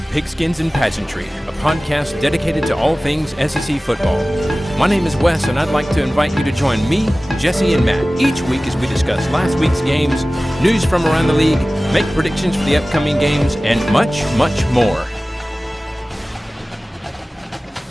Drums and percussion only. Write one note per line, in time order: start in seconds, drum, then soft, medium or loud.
0.75 cross-stick medium
1.69 cross-stick medium
2.63 cross-stick medium
3.56 cross-stick loud
4.03 kick loud
4.18 shaker soft
4.42 shaker medium
4.50 cross-stick loud
4.89 shaker medium
5.12 shaker soft
5.20 kick loud
5.35 shaker medium
5.44 cross-stick medium
5.59 shaker soft
5.82 shaker medium
5.91 kick loud
6.05 shaker soft
6.29 shaker medium
6.37 cross-stick loud
6.76 shaker medium
6.99 shaker soft
7.08 kick loud
7.23 shaker medium
7.31 cross-stick medium
7.46 shaker soft
7.70 shaker medium
7.78 kick loud
7.93 shaker soft
8.16 shaker medium
8.24 cross-stick loud
8.63 shaker medium
8.87 shaker soft
8.96 kick loud
9.10 shaker medium
9.18 cross-stick loud
9.33 shaker soft
9.57 shaker medium
9.66 kick loud
9.81 shaker soft
10.04 shaker medium
10.12 cross-stick medium
10.51 shaker soft
10.74 shaker soft
10.83 kick loud
10.98 shaker soft
11.06 cross-stick loud
11.21 shaker soft
11.45 shaker soft
11.54 kick loud
11.68 shaker soft
11.92 shaker medium
12.00 cross-stick medium
12.39 shaker soft
12.62 shaker soft
12.71 kick loud
12.86 shaker soft
12.94 cross-stick loud
13.09 shaker soft
13.33 shaker soft
13.41 kick loud
13.56 shaker soft
13.80 shaker medium
13.88 cross-stick medium
14.26 shaker soft
14.50 shaker soft
14.58 kick loud
14.73 shaker soft
14.81 cross-stick medium